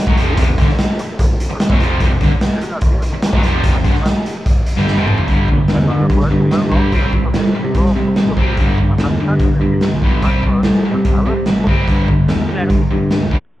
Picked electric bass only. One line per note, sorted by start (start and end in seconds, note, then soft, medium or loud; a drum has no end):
0.07 0.17 B1 loud
0.18 0.37 F1 medium
0.38 0.47 F1 medium
0.48 0.58 F1 medium
0.58 0.68 G1 loud
0.69 muted picked electric bass stroke soft
1.50 muted picked electric bass stroke soft
1.70 1.80 B1 loud
1.80 1.99 F1 medium
2.00 2.10 F1 medium
2.11 2.21 F1 medium
2.21 2.31 G1 medium
3.13 muted picked electric bass stroke soft
3.33 3.43 B1 loud
3.44 3.63 F1 medium
3.64 3.74 F1 medium
3.76 3.84 F1 medium
3.84 3.94 G1 medium
3.97 muted picked electric bass stroke soft
4.77 4.96 G1 medium
4.97 5.26 F1 loud
5.28 5.66 G1 medium
5.69 5.88 E2 medium
6.01 6.19 G2 medium
6.31 6.59 G2 medium
6.62 6.90 G2 medium
6.92 7.30 C2 medium
7.34 7.53 A2 medium
7.64 7.84 C3 medium
7.95 8.24 C3 medium
8.25 8.55 A1 medium
8.57 8.95 G1 medium
8.99 9.18 E2 medium
9.29 9.49 G2 medium
9.60 9.89 G2 medium
9.92 10.20 B1 medium
10.23 10.61 C2 medium
10.64 10.83 A2 medium
10.94 11.13 C3 medium
11.27 11.45 C3 medium
11.46 11.65 A1 medium
11.67 11.86 G1 medium
11.87 12.25 G1 medium
12.29 12.48 E2 medium
12.60 12.79 G2 medium
12.91 13.19 G2 medium
13.21 13.40 E1 medium